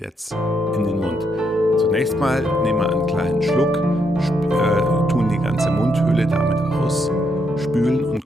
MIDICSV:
0, 0, Header, 1, 2, 480
1, 0, Start_track
1, 0, Key_signature, 0, "minor"
1, 0, Tempo, 715137
1, 203, Time_signature, 6, 3, 24, 8
1, 1161, Tempo, 693642
1, 3561, Tempo, 744417
1, 4521, Tempo, 778210
1, 5436, End_track
2, 0, Start_track
2, 0, Title_t, "Harp"
2, 0, Program_c, 0, 46
2, 205, Note_on_c, 0, 33, 37
2, 210, Note_on_c, 0, 72, 56
2, 446, Note_on_c, 0, 55, 30
2, 685, Note_on_c, 0, 71, 51
2, 689, Note_on_c, 0, 57, 29
2, 922, Note_on_c, 0, 60, 33
2, 929, Note_on_c, 0, 69, 55
2, 1149, Note_off_c, 0, 55, 0
2, 1157, Note_on_c, 0, 55, 34
2, 1411, Note_on_c, 0, 40, 33
2, 1650, Note_off_c, 0, 72, 0
2, 1652, Note_on_c, 0, 31, 46
2, 1659, Note_on_c, 0, 72, 67
2, 1663, Note_off_c, 0, 71, 0
2, 1665, Note_off_c, 0, 33, 0
2, 1667, Note_off_c, 0, 40, 0
2, 1887, Note_on_c, 0, 53, 38
2, 2122, Note_off_c, 0, 57, 0
2, 2130, Note_on_c, 0, 57, 35
2, 2370, Note_on_c, 0, 62, 43
2, 2373, Note_on_c, 0, 74, 77
2, 2604, Note_off_c, 0, 53, 0
2, 2612, Note_on_c, 0, 53, 38
2, 2839, Note_on_c, 0, 38, 36
2, 3072, Note_off_c, 0, 72, 0
2, 3081, Note_on_c, 0, 36, 52
2, 3081, Note_on_c, 0, 72, 63
2, 3090, Note_off_c, 0, 69, 0
2, 3091, Note_off_c, 0, 38, 0
2, 3091, Note_off_c, 0, 57, 0
2, 3092, Note_off_c, 0, 31, 0
2, 3094, Note_off_c, 0, 53, 0
2, 3324, Note_on_c, 0, 52, 33
2, 3571, Note_on_c, 0, 59, 37
2, 3610, Note_off_c, 0, 60, 0
2, 3800, Note_off_c, 0, 62, 0
2, 3806, Note_on_c, 0, 62, 40
2, 3807, Note_on_c, 0, 76, 73
2, 3836, Note_off_c, 0, 55, 0
2, 4040, Note_off_c, 0, 52, 0
2, 4048, Note_on_c, 0, 52, 35
2, 4272, Note_off_c, 0, 74, 0
2, 4275, Note_on_c, 0, 43, 32
2, 4282, Note_on_c, 0, 74, 55
2, 4529, Note_off_c, 0, 72, 0
2, 4536, Note_on_c, 0, 38, 38
2, 4537, Note_on_c, 0, 72, 52
2, 4540, Note_off_c, 0, 43, 0
2, 4544, Note_off_c, 0, 59, 0
2, 4545, Note_off_c, 0, 36, 0
2, 4548, Note_off_c, 0, 52, 0
2, 4771, Note_on_c, 0, 54, 28
2, 5007, Note_on_c, 0, 57, 29
2, 5242, Note_on_c, 0, 64, 34
2, 5436, Note_off_c, 0, 38, 0
2, 5436, Note_off_c, 0, 54, 0
2, 5436, Note_off_c, 0, 57, 0
2, 5436, Note_off_c, 0, 62, 0
2, 5436, Note_off_c, 0, 64, 0
2, 5436, Note_off_c, 0, 72, 0
2, 5436, Note_off_c, 0, 74, 0
2, 5436, Note_off_c, 0, 76, 0
2, 5436, End_track
0, 0, End_of_file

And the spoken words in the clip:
jetzt in den Mund. Zunächst mal nehmen wir einen kleinen Schluck, äh, tun die ganze Mundhöhle damit ausspülen und